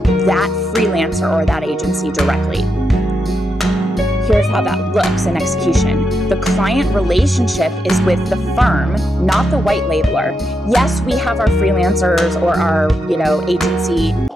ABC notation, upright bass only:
X:1
M:4/4
L:1/8
Q:"Swing 16ths" 1/4=84
K:Ebdor
V:1 name="Upright bass" clef=bass
E,,3 G,, E, E,, E,, A,,,- | A,,,3 A,,, A,, G,, A,,, F,,, | G,,,3 A,,, G,, A,, A,,, C,, | D,,3 D,, D, D,, D,, D,, |
E,,3 G,, E, E,, E,, A,,, |]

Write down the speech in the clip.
that freelancer or that agency directly here's how that looks in execution. The client relationship is with the firm, not the white labeler. Yes, we have our freelancers or our, you know, agency